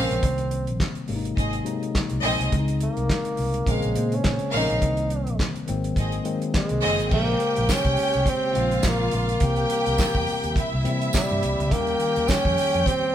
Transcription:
Already playing: C#3 F3 G#3 A#3 C4 C#4 A#4 F5
0.11 A#1, closed hi-hat
0.21 C2 C3 D#3 G3 A#3 C4, kick, closed hi-hat
0.38 closed hi-hat
0.51 closed hi-hat
0.67 A#1, closed hi-hat
0.80 kick, snare, clap
0.95 closed hi-hat
1.08 G#1 C3 F#3 G#3 A#3 C#4, open hi-hat
1.16 D#4
1.25 closed hi-hat
1.37 G#1 C4 G#4 D#5, kick, closed hi-hat
1.53 closed hi-hat
1.64 C3 F#3 G#3 A#3 D#4, closed hi-hat
1.83 closed hi-hat
1.95 kick, snare, clap
2.10 C2, closed hi-hat
2.23 A#1 C4 G#4 D#5, open hi-hat
2.40 C2, closed hi-hat
2.51 C#2 C#3 F3 G#3 C4 D4, kick, closed hi-hat
2.59 D#4
2.68 closed hi-hat
2.80 A#3, closed hi-hat
2.97 C2, closed hi-hat
3.09 kick, snare, clap
3.25 closed hi-hat
3.37 C2, open hi-hat
3.54 closed hi-hat
3.66 A#1 C#3 F3 G#3 A#3 C4 C#4 A#4 F5, kick, closed hi-hat
3.71 G#3
3.82 A#1, closed hi-hat
3.95 A#2 C#3 F3 G#3 A#3 C5, closed hi-hat
4.12 C#4, closed hi-hat
4.24 A#2, kick, snare, clap
4.39 closed hi-hat
4.53 A#1 C#4 A#4 F5, open hi-hat
4.57 D#4
4.70 A#1, closed hi-hat
4.80 C2 C3 D3 G3 A#3 C4, kick, closed hi-hat
4.87 D#3
4.97 closed hi-hat
5.10 closed hi-hat
5.27 A#1, closed hi-hat
5.39 kick, snare, clap
5.56 closed hi-hat
5.67 G#1 D#3 F#3 G#3 A#3 C4, closed hi-hat
5.84 closed hi-hat
5.96 G#1 C4 G#4 D#5, kick, closed hi-hat
6.12 closed hi-hat
6.24 D#3 F#3 G#3 A#3 C4, closed hi-hat
6.42 closed hi-hat
6.54 G#3, kick, snare, clap
6.69 C2, closed hi-hat
6.82 F#1 C4 G#4 D#5, open hi-hat
7.00 G#1, closed hi-hat
7.10 A#1 C#3 F3 G#3 A#3 G4 C5 G5, kick, crash
7.40 closed hi-hat
7.56 A#1, closed hi-hat
7.69 kick, snare, clap, tambourine
7.73 C#4
7.85 C2, kick, closed hi-hat
7.97 open hi-hat
8.14 C2, closed hi-hat
8.26 C4, kick, closed hi-hat
8.53 A#1 C#3 F3 G#3 A#3 C4 F4 F5, closed hi-hat
8.71 closed hi-hat
8.83 A#1, kick, snare, clap, tambourine
8.87 A#3
9.11 A#1, closed hi-hat
9.16 A#3
9.29 closed hi-hat
9.40 C2 C3 E3 G3 A#3 C4 G4 G5, kick, closed hi-hat
9.56 closed hi-hat
9.70 closed hi-hat
9.86 C2, closed hi-hat
9.98 kick, snare, clap, tambourine
10.15 E2, kick
10.27 open hi-hat
10.43 D#2, closed hi-hat
10.56 E4 E5, kick, closed hi-hat
10.74 C2
10.84 C3 E3 G3 A#3 C4, closed hi-hat
11.02 closed hi-hat
11.13 G3, kick, snare, clap, tambourine
11.29 G2, closed hi-hat
11.43 C2, closed hi-hat
11.60 C#2, closed hi-hat
11.70 D#2 D#3 F3 G3 A#3 C#4 G4 G5, kick, closed hi-hat
11.87 closed hi-hat
12.00 closed hi-hat
12.16 D#2, closed hi-hat
12.28 C#4, kick, snare, clap, tambourine
12.45 F2, kick
12.57 open hi-hat
12.74 F2, closed hi-hat
12.86 C4, kick, closed hi-hat

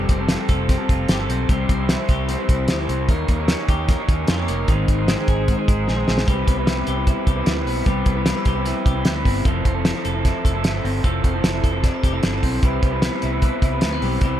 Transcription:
Already playing: F3 G3 C4 G4 A4
0.09 F1 C4, kick, closed hi-hat
0.19 C4 G4 A4
0.28 F4, snare, closed hi-hat
0.38 C4 G4 A4
0.49 F1 A4, kick, closed hi-hat
0.69 C4, kick, snare, closed hi-hat
0.78 C4 G4 A4
0.89 F1 F4, kick, closed hi-hat
1.08 G1 G4, snare, closed hi-hat
1.19 C4 G4 A4
1.29 B1 C4, closed hi-hat
1.49 C2 C3 E3 G3 C4 E4 C5, kick, closed hi-hat
1.69 C2 C4, kick, closed hi-hat
1.79 G3 C4 E4 C5
1.89 E4, snare, closed hi-hat
1.99 G3 C4 E4 C5
2.09 C2 G4, kick, closed hi-hat
2.29 C4, snare, closed hi-hat
2.39 G3 C4 E4 C5
2.49 C2 E4, kick, closed hi-hat
2.68 G4, snare, closed hi-hat
2.79 G3 C4 E4 C5
2.89 C2 C4, closed hi-hat
3.09 D#2 D#3 G3 A#3 D#4 G4 C#5, kick, closed hi-hat
3.28 D#2 A#3, kick, closed hi-hat
3.39 A#3 D#4 G4 C#5
3.48 C#4, snare, closed hi-hat
3.58 A#3 D#4 G4 C#5
3.69 D#2 G4, kick, closed hi-hat
3.89 A#3, kick, snare, closed hi-hat
3.98 A#3 D#4 G4 C#5
4.08 D#2 C#4, kick, closed hi-hat
4.28 F2 F4, snare, closed hi-hat
4.38 A#3 D#4 G4 C#5
4.48 F1 A#3, closed hi-hat
4.68 G#1 D#3 G#3 C4 D#4 G#4 C5, kick, closed hi-hat
4.88 G#1 G#3, kick, closed hi-hat
4.98 D#4 G#4 C5
5.08 C4, snare, closed hi-hat
5.17 D#4 G#4 C5
5.28 G#1 G#4, kick, closed hi-hat
5.48 G#3, kick, closed hi-hat
5.57 D#4 G#4 C5
5.68 G#1 C4, kick, closed hi-hat
5.87 A#1 G#4, snare
5.97 D#4 G#4 C5
6.08 A#1 G#3, snare
6.18 snare
6.26 C2 G3 C4 E4 G4 B4, kick, closed hi-hat
6.47 C2 B3, kick, closed hi-hat
6.57 G3 C4 E4 B4
6.67 E4, snare, closed hi-hat
6.76 C3 E3 G3 C4 E4 B4
6.87 C2 G4, closed hi-hat
6.96 C3 E3 G3 C4 E4 B4
7.07 E4, kick, closed hi-hat
7.27 C2 G4, kick, closed hi-hat
7.36 C3 E3 G3 C4 E4 B4
7.46 D2 E4, snare, closed hi-hat
7.56 G3 C4 E4 B4
7.66 B1 B3, open hi-hat
7.86 C2 G3 C4 E4 G4 B4, kick, closed hi-hat
8.06 C2 B3, kick, closed hi-hat
8.16 G3 C4 E4 B4
8.26 D4, snare, closed hi-hat
8.35 C3 E3 G3 C4 E4 B4
8.45 C2 G4, kick, closed hi-hat
8.55 C3 E3 G3 C4 E4 B4
8.65 E4, snare, closed hi-hat
8.86 C2 G4, kick, closed hi-hat
8.95 C3 E3 G3 C4 E4 B4
9.05 D2 E4, snare, closed hi-hat
9.14 G3 C4 E4 B4
9.25 G1 B3, kick, open hi-hat
9.45 F1 F3 A3 C4 E4 A4, kick, closed hi-hat
9.65 F1 C4, kick, closed hi-hat
9.74 C4 E4 A4
9.85 E4, snare, closed hi-hat
9.94 F3 A3 C4 E4 A4
10.05 F1 A4, closed hi-hat
10.14 F3 A3 C4 E4 A4
10.25 E4, kick, snare, closed hi-hat
10.45 F1 A4, kick, closed hi-hat
10.54 F3 A3 C4 E4 A4
10.64 G1 E4, snare, closed hi-hat
10.74 C4 E4 A4
10.84 G1 C4, open hi-hat
11.04 F1 F3 A3 C4 E4 A4, kick, closed hi-hat
11.24 F1 C4, kick, closed hi-hat
11.34 C4 E4 A4
11.44 F1 E4, snare, closed hi-hat
11.53 F3 A3 C4 E4 A4
11.64 F1 A4, kick, closed hi-hat
11.72 F3 A3 C4 E4 A4
11.83 D4, kick, snare, closed hi-hat
11.93 E4
12.03 F1 G4, kick, closed hi-hat
12.13 F3 A3 C4 E4 A4
12.23 G1 D4, snare, closed hi-hat
12.32 C4 E4 A4
12.43 B1 C4, kick, open hi-hat
12.62 C2 G3 C4 E4 B4, kick, closed hi-hat
12.83 C2 G3, kick, closed hi-hat
12.91 G3 C4 E4 B4
13.02 B3, snare, closed hi-hat
13.12 C3 E3 G3 C4 E4 B4
13.22 C2 E4, closed hi-hat
13.32 C3 E3 G3 C4 E4 B4
13.42 B3, kick, closed hi-hat
13.62 C2 E4, kick, closed hi-hat
13.72 C3 E3 G3 C4 E4 B4
13.81 D2 A3, snare, closed hi-hat
13.91 G3 B3 C4 E4 B4
14.02 B1 G3, open hi-hat
14.21 C2 G3 C4 E4 B4, kick, closed hi-hat

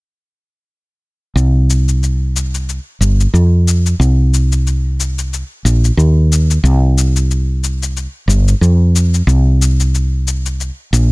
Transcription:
1.36 C2, cabasa
1.70 cabasa
1.89 cabasa
2.03 cabasa
2.36 cabasa
2.55 cabasa
2.69 cabasa
3.01 G1, cabasa
3.20 cabasa
3.34 F2, cabasa
3.68 cabasa
3.86 cabasa
4.00 C2, cabasa
4.34 cabasa
4.52 cabasa
4.67 cabasa
5.00 cabasa
5.19 cabasa
5.34 cabasa
5.65 A#1, cabasa
5.84 cabasa
5.97 D#2, cabasa
6.32 cabasa
6.51 cabasa
6.64 C2, cabasa
6.98 cabasa
7.16 cabasa
7.31 cabasa
7.64 cabasa
7.83 cabasa
7.97 cabasa
8.28 G1, cabasa
8.48 cabasa
8.61 F2, cabasa
8.96 cabasa
9.14 cabasa
9.27 C2, cabasa
9.62 cabasa
9.80 cabasa
9.95 cabasa
10.28 cabasa
10.46 cabasa
10.60 cabasa
10.93 A#1, cabasa

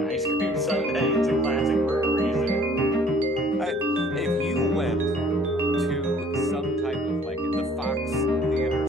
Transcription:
0.10 D#2 G4 A#4
0.25 D4
0.39 G3 A#4 D#5
0.54 D3 A#4
0.68 G3 C5 D5
0.84 C4
0.98 C3 D4 G4
1.13 A#3 D#5
1.28 D3 D#4 G4
1.44 C5
1.58 C3 D#4 G5
1.73 G3 C5
1.88 A#4
2.03 D4
2.18 G3 A#4 D#5
2.33 D3 A#4
2.47 G3 C5 D5
2.62 C4
2.77 C3 D4 G4
2.92 A#3 D#5
3.07 D3 D#4 G4
3.22 C5
3.36 C3 D#4 G5
3.51 G3 C5
3.66 F2 G4 G#4
3.81 D4
3.95 F3 G4 D5
4.10 D3 G#4
4.25 F3 G#4 C5
4.41 C4
4.54 C3 D4 G4
4.69 G3 D5
4.85 D3 D#4 G4
5.00 G#4
5.14 C3 D#4 D#5
5.29 F3 A#4
5.44 G4 G#4
5.59 D4
5.73 F3 G4 D5
5.89 D3 G#4
6.04 F3 G#4 C5
6.18 C4
6.33 C3 D4 G4
6.48 G3 D5
6.63 D3 D#4 G4
6.78 G#4
6.93 C3 D#4 D#5
7.08 F3 A#4
7.23 D#2 G4 A#4
7.38 D4
7.53 G3 A#4 D#5
7.67 A#4
7.82 G3 C5 D5
7.97 C4
8.12 C3 D4 G4
8.27 A#3 D#5
8.42 D3 D#4 G4
8.57 C5
8.71 C3 D#4 G5

